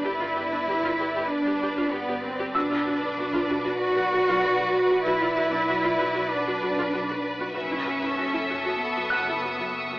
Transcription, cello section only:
0.05 E4
1.30 D4
1.92 B3
2.23 C4
2.55 D4
3.79 F#4
5.05 E4
6.30 D4
7.56 C#4
8.80 B3

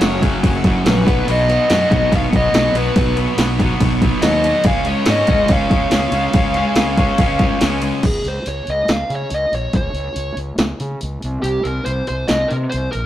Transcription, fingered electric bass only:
0.01 F#1
0.43 F#1
0.86 A#1
1.07 B1
1.28 B1
1.70 F#2
1.92 B1
2.13 B1
2.33 B1
2.54 B1
2.74 B1
2.96 B1
3.37 B1
3.81 B1
4.23 D#2
4.64 C#2
5.08 G#2
5.28 C#2
5.49 C#2
5.71 C#2
5.91 C#2
6.12 C#2
6.34 C#2
6.75 C#2
7.18 C#2
7.62 C#2
8.03 C#2
8.24 C#2
8.47 C#2
8.68 C#2
8.89 C#2
9.10 C#3
9.31 C#2
9.52 A#1
9.74 C#2
9.93 C#2
10.16 C#2
10.36 C#2
10.58 C#2
10.80 C#3
11.03 C#2
11.24 C2
11.43 C2
11.65 C2
11.86 C2
12.10 C2
12.30 C2
12.51 C3
12.74 C2
12.95 A#1

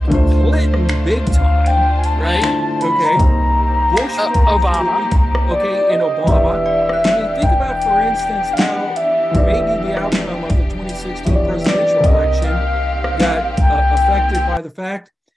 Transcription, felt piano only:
Already playing: C5
0.07 D3 A3
0.12 F4 C5
2.41 D3 A3 E4 C5
2.50 F4
3.16 C3 A#3
3.20 D#4 C5
6.24 E3 B3
6.28 G4 D5
9.31 E3 B3
9.35 G4 D5
11.25 E3 B3 G4 C#5
11.35 D5
12.00 C3 C4
12.05 A#4 D5
12.14 D#5

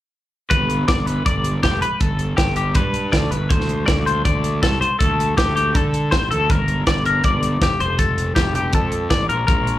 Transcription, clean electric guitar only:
0.50 B4
0.88 D5
1.06 B4
1.26 D5
1.63 G4
1.82 B4
2.00 A4
2.37 G4
2.57 G4
2.75 B4
3.12 D5
3.31 B4
3.49 C5
3.86 D5
4.06 C5
4.25 D5
4.63 A4
4.81 C5
4.99 A4
5.37 G4
5.56 G4
5.75 A4
6.11 C5
6.31 A4
6.50 A#4
6.87 D5
7.06 A#4
7.25 D5
7.63 G4
7.80 C5
7.99 A4
8.35 G4
8.55 G4
8.75 A4
9.10 D5
9.29 A#4
9.47 A#4

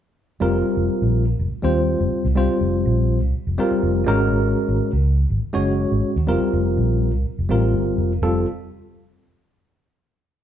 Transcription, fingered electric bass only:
0.41 F1
0.77 F1
1.02 A#1
1.39 F1
1.52 muted fingered electric bass stroke
1.63 D#2
2.00 F1
2.12 muted fingered electric bass stroke
2.25 C2
2.61 F1
2.86 A#1
3.22 C2
3.35 muted fingered electric bass stroke
3.47 F1
3.71 muted fingered electric bass stroke
3.83 F1
4.08 G#1
4.32 G#1
4.68 G#1
4.93 C#2
5.30 G#1
5.43 muted fingered electric bass stroke
5.55 F#1
5.92 G#1
6.16 D#2
6.28 F1
6.41 muted fingered electric bass stroke
6.53 F1
6.77 A#1
7.14 C2
7.26 muted fingered electric bass stroke
7.39 F1
7.50 A1
7.74 G1
7.98 F1
8.22 F1

